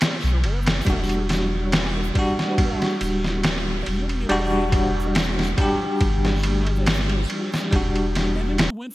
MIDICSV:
0, 0, Header, 1, 4, 480
1, 0, Start_track
1, 0, Key_signature, 1, "minor"
1, 0, Tempo, 857143
1, 483, Time_signature, 4, 2, 24, 8
1, 4874, End_track
2, 0, Start_track
2, 0, Title_t, "Tine electric piano"
2, 0, Program_c, 0, 4
2, 0, Control_c, 0, 64, 127
2, 477, Note_on_c, 0, 55, 71
2, 489, Note_on_c, 0, 62, 63
2, 503, Note_on_c, 0, 66, 73
2, 1173, Note_off_c, 0, 55, 0
2, 1180, Note_off_c, 0, 62, 0
2, 1186, Note_off_c, 0, 66, 0
2, 1198, Note_on_c, 0, 55, 76
2, 1211, Note_on_c, 0, 62, 65
2, 1225, Note_on_c, 0, 66, 84
2, 2374, Note_off_c, 0, 55, 0
2, 2381, Note_off_c, 0, 62, 0
2, 2387, Note_off_c, 0, 66, 0
2, 2402, Note_on_c, 0, 55, 93
2, 2409, Note_on_c, 0, 62, 82
2, 2416, Note_on_c, 0, 66, 98
2, 2531, Note_off_c, 0, 55, 0
2, 2534, Note_off_c, 0, 62, 0
2, 2538, Note_off_c, 0, 66, 0
2, 3120, Note_on_c, 0, 55, 85
2, 3131, Note_on_c, 0, 62, 78
2, 3144, Note_on_c, 0, 67, 97
2, 4295, Note_off_c, 0, 55, 0
2, 4300, Note_off_c, 0, 62, 0
2, 4307, Note_off_c, 0, 67, 0
2, 4318, Note_on_c, 0, 55, 68
2, 4330, Note_on_c, 0, 62, 66
2, 4344, Note_on_c, 0, 66, 81
2, 4874, Note_off_c, 0, 55, 0
2, 4874, Note_off_c, 0, 62, 0
2, 4874, Note_off_c, 0, 66, 0
2, 4874, End_track
3, 0, Start_track
3, 0, Title_t, "Sub bass"
3, 0, Program_c, 1, 38
3, 133, Note_on_c, 1, 35, 83
3, 244, Note_on_c, 1, 30, 84
3, 252, Note_off_c, 1, 35, 0
3, 457, Note_off_c, 1, 30, 0
3, 484, Note_on_c, 1, 28, 92
3, 1182, Note_off_c, 1, 28, 0
3, 1687, Note_on_c, 1, 26, 91
3, 2144, Note_off_c, 1, 26, 0
3, 2169, Note_on_c, 1, 28, 90
3, 2379, Note_off_c, 1, 28, 0
3, 2408, Note_on_c, 1, 28, 94
3, 3104, Note_off_c, 1, 28, 0
3, 3365, Note_on_c, 1, 31, 105
3, 4063, Note_off_c, 1, 31, 0
3, 4328, Note_on_c, 1, 28, 102
3, 4874, Note_off_c, 1, 28, 0
3, 4874, End_track
4, 0, Start_track
4, 0, Title_t, "Drums"
4, 4, Note_on_c, 9, 51, 74
4, 10, Note_on_c, 9, 38, 101
4, 60, Note_off_c, 9, 51, 0
4, 66, Note_off_c, 9, 38, 0
4, 244, Note_on_c, 9, 51, 58
4, 300, Note_off_c, 9, 51, 0
4, 372, Note_on_c, 9, 51, 73
4, 378, Note_on_c, 9, 38, 97
4, 428, Note_off_c, 9, 51, 0
4, 434, Note_off_c, 9, 38, 0
4, 484, Note_on_c, 9, 51, 80
4, 485, Note_on_c, 9, 36, 100
4, 540, Note_off_c, 9, 51, 0
4, 541, Note_off_c, 9, 36, 0
4, 612, Note_on_c, 9, 51, 41
4, 668, Note_off_c, 9, 51, 0
4, 724, Note_on_c, 9, 51, 69
4, 730, Note_on_c, 9, 38, 50
4, 780, Note_off_c, 9, 51, 0
4, 786, Note_off_c, 9, 38, 0
4, 965, Note_on_c, 9, 51, 86
4, 971, Note_on_c, 9, 38, 113
4, 1021, Note_off_c, 9, 51, 0
4, 1027, Note_off_c, 9, 38, 0
4, 1205, Note_on_c, 9, 36, 88
4, 1206, Note_on_c, 9, 51, 65
4, 1261, Note_off_c, 9, 36, 0
4, 1262, Note_off_c, 9, 51, 0
4, 1339, Note_on_c, 9, 38, 47
4, 1395, Note_off_c, 9, 38, 0
4, 1445, Note_on_c, 9, 36, 98
4, 1445, Note_on_c, 9, 51, 82
4, 1501, Note_off_c, 9, 36, 0
4, 1501, Note_off_c, 9, 51, 0
4, 1579, Note_on_c, 9, 38, 47
4, 1635, Note_off_c, 9, 38, 0
4, 1685, Note_on_c, 9, 51, 66
4, 1741, Note_off_c, 9, 51, 0
4, 1817, Note_on_c, 9, 38, 37
4, 1873, Note_off_c, 9, 38, 0
4, 1923, Note_on_c, 9, 51, 79
4, 1929, Note_on_c, 9, 38, 111
4, 1979, Note_off_c, 9, 51, 0
4, 1985, Note_off_c, 9, 38, 0
4, 2164, Note_on_c, 9, 51, 65
4, 2220, Note_off_c, 9, 51, 0
4, 2292, Note_on_c, 9, 51, 41
4, 2348, Note_off_c, 9, 51, 0
4, 2405, Note_on_c, 9, 51, 83
4, 2461, Note_off_c, 9, 51, 0
4, 2645, Note_on_c, 9, 36, 97
4, 2645, Note_on_c, 9, 51, 63
4, 2701, Note_off_c, 9, 36, 0
4, 2701, Note_off_c, 9, 51, 0
4, 2884, Note_on_c, 9, 51, 81
4, 2890, Note_on_c, 9, 38, 109
4, 2940, Note_off_c, 9, 51, 0
4, 2946, Note_off_c, 9, 38, 0
4, 3018, Note_on_c, 9, 38, 45
4, 3074, Note_off_c, 9, 38, 0
4, 3123, Note_on_c, 9, 51, 63
4, 3124, Note_on_c, 9, 36, 98
4, 3179, Note_off_c, 9, 51, 0
4, 3180, Note_off_c, 9, 36, 0
4, 3363, Note_on_c, 9, 51, 76
4, 3364, Note_on_c, 9, 36, 99
4, 3419, Note_off_c, 9, 51, 0
4, 3420, Note_off_c, 9, 36, 0
4, 3499, Note_on_c, 9, 38, 47
4, 3555, Note_off_c, 9, 38, 0
4, 3603, Note_on_c, 9, 51, 62
4, 3659, Note_off_c, 9, 51, 0
4, 3733, Note_on_c, 9, 51, 41
4, 3789, Note_off_c, 9, 51, 0
4, 3844, Note_on_c, 9, 51, 84
4, 3850, Note_on_c, 9, 38, 113
4, 3900, Note_off_c, 9, 51, 0
4, 3906, Note_off_c, 9, 38, 0
4, 3973, Note_on_c, 9, 51, 42
4, 4029, Note_off_c, 9, 51, 0
4, 4086, Note_on_c, 9, 51, 67
4, 4142, Note_off_c, 9, 51, 0
4, 4220, Note_on_c, 9, 38, 52
4, 4276, Note_off_c, 9, 38, 0
4, 4326, Note_on_c, 9, 36, 98
4, 4326, Note_on_c, 9, 51, 81
4, 4382, Note_off_c, 9, 36, 0
4, 4382, Note_off_c, 9, 51, 0
4, 4455, Note_on_c, 9, 51, 40
4, 4511, Note_off_c, 9, 51, 0
4, 4566, Note_on_c, 9, 51, 70
4, 4572, Note_on_c, 9, 38, 50
4, 4622, Note_off_c, 9, 51, 0
4, 4628, Note_off_c, 9, 38, 0
4, 4807, Note_on_c, 9, 51, 84
4, 4813, Note_on_c, 9, 38, 104
4, 4863, Note_off_c, 9, 51, 0
4, 4869, Note_off_c, 9, 38, 0
4, 4874, End_track
0, 0, End_of_file